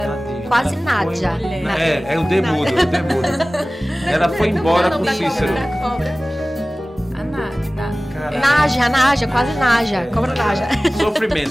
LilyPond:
<<
  \new Staff \with { instrumentName = "Flute" } { \time 4/4 \key gis \minor \tempo 4 = 152 cis''4 r2. | r4 gis''8.~ gis''32 eis''32 fis''8 e''8 dis''8 bis'8~ | bis'4 r2. | r4 gis''4 fis''4 dis''8 cis''8~ |
cis''4 r2. | r4 gis''8 fis''4 dis''8 fis''8 gis''8 | fis''4 r8 dis''8 gis''4. r8 | }
  \new Staff \with { instrumentName = "Upright piano" } { \time 4/4 \key gis \minor <gis gis' gis''>8 <gis gis' gis''>8 <b b' cis''>4 <fis fis' fis''>8 <ais ais' cis''>4 <fis fis' fis''>8~ | <fis fis' fis''>8 <ais, ais' b'>4 <fis fis' fis''>8 <ais ais' b'>8 <ais, ais' b'>4 <eis eis' eis''>8 | <f f' f''>8 <f f' f''>8 <a a' c''>4 <f f' f''>8 <a a' c''>4 <e e' e''>8~ | <e e' e''>8 <gis gis' b'>4 <e e' e''>8 <gis gis' b'>8 <gis gis' b'>4 <dis dis' dis''>8 |
<dis dis' dis''>8 <dis dis' dis''>8 <g g' ais'>4 <dis dis' dis''>8 <g g' ais'>4 <gis gis' gis''>8~ | <gis gis' gis''>8 <b b' dis''>4 <gis gis' gis''>8 <b b' dis''>8 <b b' dis''>4 <gis gis' gis''>8 | <gis gis' gis''>8 <gis gis' gis''>8 <b b' dis''>4 <gis gis' gis''>8 <b b' dis''>4 <gis gis' gis''>8 | }
  \new Staff \with { instrumentName = "Fingered electric bass" } { \clef bass \time 4/4 \key gis \minor cis,4. fis,4. b,,4~ | b,,4. fis,4. eis,4~ | eis,4. c,4. e,4~ | e,4. b,,4. dis,4~ |
dis,4. ais,,4. gis,,4~ | gis,,4. dis,4. gis,,4~ | gis,,4. dis,4. cis,4 | }
>>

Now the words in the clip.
bom. Nadígena. Quase Nádia. foi-. É, é o demudo, é o demudo. Ela foi embora com da Cícero. Cobra, da cobra. A Nádia. Na... Cara, Naja, Naja, quase Naja. Cobra Naja. Sofrimento,